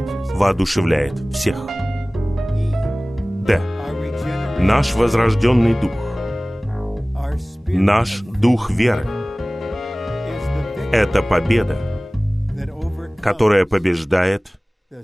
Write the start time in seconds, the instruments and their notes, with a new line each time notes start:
Already playing: upright piano C#3 G#3 C4
0.06 upright bass C2, upright piano C#5
0.29 upright piano A#4
0.41 upright bass A#1
0.63 muted upright bass stroke
0.75 upright bass G#1, upright piano G3 G#3 D#4
1.09 upright bass C2
1.34 upright piano D#5
1.44 upright bass A#1, upright piano C#3 G#3 C4
1.66 upright piano F5, muted upright bass stroke
1.79 upright bass G1
2.14 upright bass F1, upright piano G3 G#3 D#4
2.37 upright piano D#5
2.48 upright bass G#1
2.73 upright piano E5
2.83 upright bass C2, upright piano G3 A#3 E4
3.18 upright bass G2
3.44 saxophone section G3 C4 E4 A#4
3.52 upright bass F2, saxophone section F3 C4 D#4 G#4
3.87 upright bass D#2, saxophone section G#3 D#4 F4 C5
4.12 saxophone section G#3 D#4 F4 C5
4.22 upright bass C#2, saxophone section D#4 G#4 C5 F5
4.45 saxophone section C4 F4 G#4 D#5
4.56 upright bass C2
4.80 saxophone section A#3 F4 G#4 C#5
4.89 upright bass A#1
5.14 saxophone section G#3 C#4 F4 C5
5.25 upright bass G#1, saxophone section G#3 C#4 F4 A#4
5.58 upright bass C#2, saxophone section A#3 F4 G#4 C#5
5.92 upright bass A#1, saxophone section G#3 C#4 F4 C5
6.16 saxophone section G#3 D#4 F4 C5
6.28 upright bass F1
6.63 upright bass G#1
6.97 upright bass C2
7.32 upright bass D#2
7.67 upright bass F2
7.99 upright bass G2
8.34 upright bass G#2
8.69 upright bass A2
8.93 saxophone section G3 C4 D#4 A#4
9.03 upright bass A#2, saxophone section F3 A#3 C#4 G#4
9.27 muted upright bass stroke
9.38 upright bass D#2, saxophone section G#3 C#4 F4 C5
9.60 saxophone section G#3 C#4 F4 C5
9.72 upright bass F2, saxophone section C#4 G#4 A#4 F5
9.94 saxophone section C#4 G#4 A#4 D#5
10.07 upright bass A#1
10.28 saxophone section A#3 F4 G#4 C#5
10.42 upright bass C#2
10.62 saxophone section G#3 C#4 F4 C5, muted upright bass stroke
10.74 upright bass C2, saxophone section G#3 C#4 F4 A#4
11.09 upright bass A#1, saxophone section A#3 F4 G#4 C#5
11.44 upright bass G1, saxophone section G#3 C#4 F4 C5
11.67 saxophone section G#3 D#4 F4 C5
11.80 upright bass F1
12.01 muted upright bass stroke
12.14 upright bass G#1
12.49 upright bass C2
12.60 upright bass G#1
12.71 upright bass F1
12.81 upright bass D#2
13.18 upright bass F2